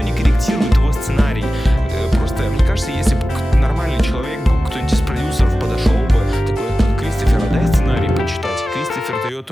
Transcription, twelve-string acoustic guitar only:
0.00 0.23 G2 medium
0.00 0.24 D3 medium
0.00 0.24 F3 medium
0.00 0.25 A#3 medium
0.00 0.25 F4 medium
0.24 0.72 G2 medium
0.24 0.70 D3 medium
0.24 0.71 F3 medium
0.24 0.72 A#3 medium
0.24 0.72 F4 medium
0.70 0.93 E3 medium
0.70 0.94 G3 medium
0.70 0.95 C4 medium
0.70 0.96 E4 medium
0.94 1.41 E3 medium
0.94 1.41 G3 medium
0.94 1.42 C4 medium
0.94 1.42 E4 medium
1.41 1.77 A2 medium
1.41 1.77 E3 medium
1.41 1.77 G3 medium
1.41 1.76 C4 medium
1.41 1.76 E4 medium
1.77 2.10 A2 medium
1.77 2.11 E3 medium
1.77 2.11 G3 medium
1.77 2.12 C4 medium
1.77 2.13 E4 medium
2.12 2.59 A2 medium
2.12 2.58 E3 medium
2.12 2.59 G3 medium
2.12 2.60 C4 medium
2.12 2.60 E4 medium
2.59 2.81 F3 medium
2.59 2.82 A3 medium
2.59 2.83 C4 medium
2.59 2.83 E4 medium
2.82 3.28 F3 medium
2.82 3.30 A3 medium
2.82 3.31 C4 medium
2.82 3.31 E4 medium
3.30 3.65 F3 medium
3.30 3.65 A3 medium
3.30 3.64 C4 medium
3.30 3.63 E4 medium
3.64 3.98 F3 medium
3.64 3.99 A3 medium
3.64 3.99 C4 medium
3.64 3.99 E4 medium
3.99 4.46 F3 medium
3.99 4.46 A3 medium
3.99 4.47 C4 medium
3.99 4.47 E4 medium
4.47 4.69 D3 medium
4.47 4.70 A3 medium
4.47 4.71 C4 medium
4.47 4.71 F#4 medium
4.70 5.16 D3 medium
4.70 5.16 A3 medium
4.70 5.17 C4 medium
4.70 5.18 F#4 medium
5.17 5.52 D3 medium
5.17 5.52 A3 medium
5.17 5.51 C4 medium
5.17 5.51 F#4 loud
5.52 5.86 D3 medium
5.52 5.87 A3 medium
5.52 5.87 C4 medium
5.52 5.87 F#4 medium
5.87 6.09 D3 medium
5.87 6.10 A3 medium
5.87 6.10 C4 medium
5.87 6.11 F#4 medium
6.10 6.57 G2 medium
6.10 6.57 D3 medium
6.10 6.56 F3 medium
6.10 6.57 A#3 medium
6.10 6.58 D4 medium
6.10 6.60 G4 medium
6.58 7.03 F3 medium
6.58 7.04 A#3 medium
6.58 7.04 D4 medium
6.58 7.05 G4 medium
7.04 7.39 G2 medium
7.04 7.39 D3 medium
7.04 7.39 F3 medium
7.04 7.39 A#3 medium
7.04 7.38 D4 medium
7.04 7.38 G4 medium
7.39 7.72 G2 medium
7.39 7.73 D3 medium
7.39 7.73 F3 medium
7.39 7.74 A#3 medium
7.39 7.74 D4 medium
7.39 7.74 G4 medium
7.73 8.20 G2 medium
7.73 8.20 D3 medium
7.73 8.21 F3 medium
7.73 8.21 A#3 medium
7.73 8.21 D4 medium
7.73 8.21 G4 medium

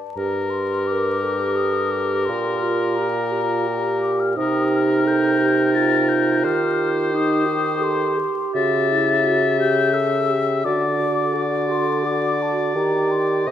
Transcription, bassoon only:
0.17 2.25 G2 soft
2.29 4.33 A#2 soft
4.37 6.46 C3 soft
6.44 8.27 D#3 soft
8.55 10.61 C#3 medium
10.65 12.71 D3 soft
12.75 13.45 D#3 soft
13.47 13.52 C3 soft

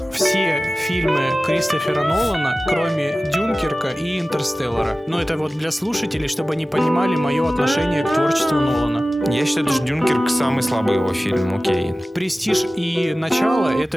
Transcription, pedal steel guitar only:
0.25 1.08 A4 medium
1.08 1.72 C5 medium
1.70 1.87 D5 medium
1.90 2.07 D#5 medium
2.07 2.34 E5 medium
2.34 2.69 F#5 medium
2.69 3.28 D5 medium
3.34 3.51 E5 medium
3.54 5.93 D5 medium
6.78 7.61 B3 medium
7.59 8.02 D4 medium
8.05 8.40 E4 medium
8.40 9.72 D4 medium
9.67 9.77 C4 medium
10.01 11.62 B3 medium
13.32 13.84 C4 medium

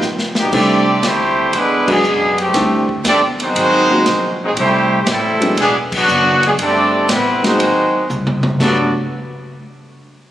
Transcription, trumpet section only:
0.39 0.53 B3 medium
0.39 0.53 D#4 medium
0.39 0.53 G4 medium
0.55 1.04 C4 medium
0.55 1.04 G4 loud
0.55 1.04 A4 medium
0.55 1.04 D5 loud
1.06 1.55 A3 medium
1.06 1.55 E4 medium
1.06 1.55 G4 medium
1.06 1.55 C5 loud
1.56 1.90 G#3 loud
1.56 1.90 D4 loud
1.56 1.90 E4 medium
1.56 1.89 B4 loud
1.90 2.40 B3 medium
1.90 2.40 D4 medium
1.90 2.40 G#4 loud
2.41 2.87 A3 medium
2.41 2.87 C4 medium
2.41 2.87 G4 medium
3.07 3.23 C4 medium
3.07 3.22 G4 medium
3.07 3.23 A4 loud
3.07 3.22 D5 loud
3.42 4.38 G#3 loud
3.42 4.38 D#4 loud
3.42 4.38 F#4 loud
3.42 4.38 C5 loud
4.44 4.50 F#3 medium
4.44 4.50 C4 medium
4.44 4.50 D#4 medium
4.44 4.51 G#4 loud
4.59 5.01 A3 medium
4.59 5.01 E4 medium
4.59 5.01 G4 medium
4.59 5.01 C5 loud
5.03 5.07 G4 medium
5.11 5.59 G3 medium
5.11 5.59 C4 medium
5.11 5.59 E4 medium
5.11 5.59 A4 loud
5.60 5.75 B3 medium
5.60 5.76 D4 loud
5.60 5.75 G#4 loud
5.97 6.42 B3 medium
5.97 6.42 D4 medium
5.97 6.42 F#4 loud
6.47 6.53 B3 medium
6.47 6.53 D4 medium
6.47 6.53 G#4 medium
6.62 7.07 C4 medium
6.62 7.08 G4 medium
6.62 7.08 A4 medium
6.62 7.08 D5 medium
7.11 7.45 G3 medium
7.11 7.45 C4 medium
7.11 7.45 E4 medium
7.11 7.45 B4 loud
7.46 8.07 G#3 medium
7.46 8.07 D#4 medium
7.46 8.07 F#4 medium
7.46 8.07 C5 loud
8.61 8.94 B3 medium
8.61 8.94 F#4 medium
8.61 8.94 A4 medium
8.61 8.94 D5 medium

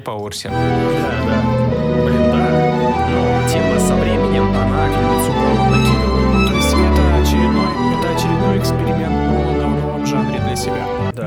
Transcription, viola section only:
0.49 1.08 B3 soft
0.49 1.07 E4 soft
1.12 1.73 A3 soft
1.12 1.73 C4 soft
1.74 2.34 F#3 soft
1.74 2.93 B3 soft
2.35 2.94 F#3 soft
2.95 3.55 E3 soft
2.95 3.54 B3 soft
3.56 4.16 A3 soft
4.16 4.74 G3 soft
4.74 5.33 E3 medium
4.74 5.33 B3 medium
5.33 5.52 A3 soft
5.33 5.52 C4 medium
5.53 5.73 G3 soft
5.53 5.71 A3 soft
5.72 5.93 A3 soft
5.72 5.93 C4 soft
5.94 6.14 G3 soft
5.94 6.13 A3 soft
6.14 6.33 A3 soft
6.14 6.33 C4 soft
6.34 6.54 G3 soft
6.34 6.54 A3 soft
6.53 6.73 E3 soft
6.53 6.73 C4 soft
6.75 6.95 F#3 soft
6.75 6.95 D4 soft
6.94 7.15 E3 soft
6.94 7.15 C4 soft
7.15 7.36 F#3 soft
7.15 7.35 D4 soft
7.35 7.55 E3 soft
7.35 7.54 C4 soft
7.56 7.77 F#3 soft
7.56 7.77 D4 soft
7.78 7.97 E3 soft
7.78 7.97 B3 soft
7.99 8.19 G3 soft
8.19 8.40 E3 soft
8.19 8.41 B3 soft
8.40 8.62 G3 soft
8.62 8.83 E3 soft
8.62 8.82 B3 soft
8.85 9.07 G3 soft
9.08 9.28 A3 soft
9.08 9.28 D4 soft
9.29 9.52 F#3 soft
9.29 9.51 A3 soft
9.52 9.71 A3 soft
9.52 9.73 D4 soft
9.72 9.95 F#3 soft
9.72 9.93 A3 soft
9.94 10.15 A3 soft
9.94 10.15 D4 soft
10.17 10.39 F#3 soft
10.17 10.39 A3 soft
10.59 11.11 B3 soft
10.59 11.11 D4 soft

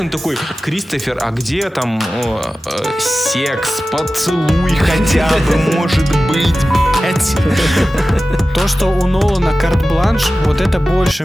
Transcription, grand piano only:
2.84 3.01 A4 medium
3.05 3.22 B4 medium
3.25 3.55 C#5 medium
3.57 3.65 B4 medium
3.66 4.24 A4 medium
4.28 4.45 F#4 medium
4.49 4.65 C#5 loud
4.69 4.86 A4 medium
4.90 5.48 B4 medium
5.51 6.09 C#5 medium
6.13 6.30 A4 loud
6.34 6.50 B4 medium
6.54 6.84 C#5 medium
6.86 6.93 B4 medium
6.95 7.34 A4 medium
7.37 7.75 C#5 medium
7.77 7.94 C#5 loud
7.98 8.15 A4 medium
8.19 8.77 B4 medium
8.80 9.38 C#5 medium
9.42 9.58 A4 medium
9.63 9.79 B4 medium
9.83 10.13 C#5 medium
10.14 10.22 B4 medium
10.24 10.82 A4 medium
10.86 11.02 F#4 medium
11.06 11.11 C#5 loud

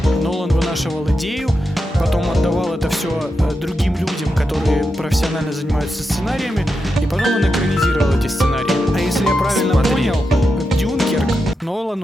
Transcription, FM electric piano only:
0.04 2.31 G3 medium
0.04 2.31 C4 medium
0.04 2.31 D#4 medium
0.04 1.75 A#4 medium
1.78 1.94 D5 medium
1.78 1.94 G5 medium
1.95 2.06 C5 medium
1.95 2.06 F5 medium
2.07 2.23 A#4 medium
2.07 2.23 D#5 medium
2.24 2.52 G4 medium
2.24 2.51 C5 medium
2.34 4.61 G#3 medium
2.34 4.62 D4 medium
2.34 4.62 F4 medium
2.34 4.62 A#4 medium
4.65 6.92 G3 medium
4.65 6.92 D4 medium
4.65 6.93 D#4 medium
4.65 6.93 A#4 medium
7.25 7.93 G3 medium
7.25 7.93 A#3 medium
7.25 7.93 D4 medium
7.25 7.93 F4 medium
7.25 7.94 A#4 medium
8.01 8.65 G3 medium
8.01 8.65 A#3 medium
8.01 8.65 D4 medium
8.01 8.65 F4 medium
8.01 8.65 A#4 medium
8.70 9.27 G3 medium
8.70 9.27 A#3 medium
8.70 9.27 D4 medium
8.70 9.28 F4 medium
8.70 9.28 A4 medium
9.56 10.24 G3 medium
9.56 10.24 A#3 medium
9.56 10.24 C4 medium
9.56 10.24 D#4 medium
9.56 10.24 A#4 medium
10.31 10.95 G3 medium
10.31 10.95 A#3 medium
10.31 10.96 C4 medium
10.31 10.96 D#4 medium
10.31 10.96 A#4 loud
11.00 11.53 G3 medium
11.00 11.53 A#3 medium
11.00 11.53 C4 medium
11.00 11.53 D#4 medium
11.00 11.53 A#4 medium

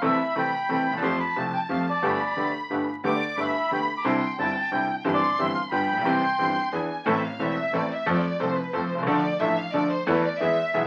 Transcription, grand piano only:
0.01 0.16 C2 medium
0.01 0.16 C3 medium
0.01 0.16 E3 medium
0.01 0.16 A3 medium
0.01 0.16 C4 medium
0.01 0.16 A4 medium
0.35 0.50 C2 soft
0.35 0.50 C3 soft
0.35 0.50 E3 soft
0.35 0.50 A3 soft
0.35 0.50 C4 soft
0.35 0.50 A4 soft
0.69 0.83 C2 soft
0.69 0.83 C3 soft
0.69 0.83 E3 soft
0.69 0.83 A3 soft
0.69 0.83 C4 soft
0.69 0.84 A4 soft
0.90 0.95 D2 soft
0.90 0.98 D#2 soft
0.98 1.02 E2 medium
1.02 1.17 F2 medium
1.02 1.17 F3 medium
1.02 1.17 A3 medium
1.02 1.17 C4 medium
1.02 1.17 G4 medium
1.36 1.51 C2 soft
1.36 1.50 C3 soft
1.36 1.50 F3 soft
1.36 1.50 A3 soft
1.36 1.50 C4 soft
1.36 1.51 G4 soft
1.69 1.84 F2 soft
1.69 1.84 F3 soft
1.69 1.84 A3 soft
1.69 1.84 C4 soft
1.69 1.84 G4 soft
2.02 2.17 G1 medium
2.02 2.17 G2 medium
2.02 2.17 D3 medium
2.02 2.17 A3 medium
2.02 2.17 B3 medium
2.02 2.17 G4 medium
2.36 2.51 D2 soft
2.36 2.51 D3 soft
2.36 2.51 A3 soft
2.36 2.51 B3 soft
2.36 2.51 G4 soft
2.70 2.85 G1 soft
2.70 2.85 G2 soft
2.70 2.85 D3 soft
2.70 2.85 A3 soft
2.70 2.85 B3 soft
2.70 2.85 G4 soft
3.04 3.18 D2 medium
3.04 3.18 D3 medium
3.04 3.18 A3 medium
3.04 3.18 B3 medium
3.04 3.19 G4 medium
3.37 3.52 G1 soft
3.37 3.52 G2 soft
3.37 3.52 D3 soft
3.37 3.52 A3 soft
3.37 3.52 B3 soft
3.37 3.52 G4 soft
3.71 3.86 D2 soft
3.71 3.86 D3 soft
3.71 3.86 A3 soft
3.71 3.86 B3 soft
3.71 3.86 G4 soft
4.04 4.19 C2 medium
4.04 4.19 C3 medium
4.04 4.19 D3 medium
4.04 4.19 G3 medium
4.04 4.19 C4 medium
4.04 4.19 E4 medium
4.38 4.53 G1 soft
4.38 4.53 G2 soft
4.38 4.52 D3 soft
4.38 4.53 G3 soft
4.38 4.53 C4 soft
4.38 4.53 E4 soft
4.71 4.86 C2 soft
4.71 4.86 C3 soft
4.71 4.86 D3 soft
4.71 4.86 G3 soft
4.71 4.86 C4 soft
4.71 4.86 E4 soft
5.05 5.19 G1 medium
5.05 5.19 G2 medium
5.05 5.19 E3 medium
5.05 5.19 G3 medium
5.05 5.19 C4 medium
5.05 5.19 G4 medium
5.39 5.53 G1 soft
5.39 5.53 G2 soft
5.39 5.53 E3 soft
5.39 5.53 G3 soft
5.39 5.53 C4 soft
5.39 5.53 G4 soft
5.71 5.86 G1 soft
5.71 5.86 G2 soft
5.71 5.86 D3 soft
5.71 5.86 G3 soft
5.71 5.86 B3 soft
5.71 5.86 F4 soft
5.93 5.98 A1 soft
5.93 6.02 A#1 medium
6.01 6.06 B1 medium
6.01 6.20 E3 medium
6.01 6.20 G3 medium
6.05 6.20 C2 medium
6.05 6.20 C3 medium
6.05 6.20 C4 medium
6.05 6.20 G4 medium
6.39 6.54 G1 soft
6.39 6.53 G2 soft
6.39 6.53 E3 soft
6.39 6.54 G3 soft
6.39 6.53 C4 soft
6.39 6.54 G4 soft
6.72 6.87 E2 soft
6.72 6.87 E3 soft
6.72 6.87 B3 soft
6.72 6.87 D4 soft
6.72 6.87 G#4 soft
7.06 7.20 A1 medium
7.06 7.20 A2 medium
7.06 7.20 E3 medium
7.06 7.21 A3 medium
7.06 7.21 C4 medium
7.06 7.21 A4 medium
7.39 7.54 E1 medium
7.39 7.54 E2 medium
7.39 7.54 E3 soft
7.39 7.54 A3 soft
7.39 7.54 C4 soft
7.39 7.54 A4 soft
7.73 7.87 A1 medium
7.73 7.88 A2 medium
7.73 7.87 E3 soft
7.73 7.87 A3 soft
7.73 7.88 C4 soft
7.73 7.88 A4 soft
8.06 8.21 F2 medium
8.06 8.21 F3 medium
8.06 8.21 A3 medium
8.06 8.21 C4 medium
8.06 8.21 A4 medium
8.40 8.54 C2 medium
8.40 8.54 C3 medium
8.40 8.54 F3 soft
8.40 8.54 A3 soft
8.40 8.54 C4 soft
8.40 8.54 A4 medium
8.73 8.88 F2 medium
8.73 8.88 F3 medium
8.73 8.88 A3 soft
8.73 8.88 C4 soft
8.73 8.88 A4 medium
8.94 8.99 B1 soft
8.94 9.03 C2 medium
9.03 9.07 C#2 medium
9.03 9.21 D3 medium
9.03 9.21 F3 medium
9.03 9.21 A3 medium
9.07 9.21 D2 medium
9.07 9.21 D4 medium
9.07 9.21 A4 medium
9.40 9.55 A1 medium
9.40 9.55 A2 medium
9.40 9.54 F3 soft
9.40 9.55 A3 soft
9.40 9.55 D4 soft
9.40 9.55 A4 soft
9.73 9.88 D2 medium
9.73 9.88 D3 medium
9.73 9.88 F3 soft
9.73 9.88 A3 soft
9.73 9.88 D4 soft
9.73 9.88 A4 medium
10.07 10.21 E2 medium
10.07 10.21 E3 medium
10.07 10.21 A3 medium
10.07 10.21 B3 medium
10.07 10.21 A4 medium
10.40 10.55 E2 medium
10.40 10.55 E3 medium
10.40 10.55 G#3 soft
10.40 10.55 B3 soft
10.40 10.55 G#4 medium
10.74 10.86 B1 medium
10.74 10.86 B2 medium
10.74 10.86 E3 soft
10.74 10.86 G#3 soft
10.74 10.86 B3 soft
10.74 10.86 G#4 medium

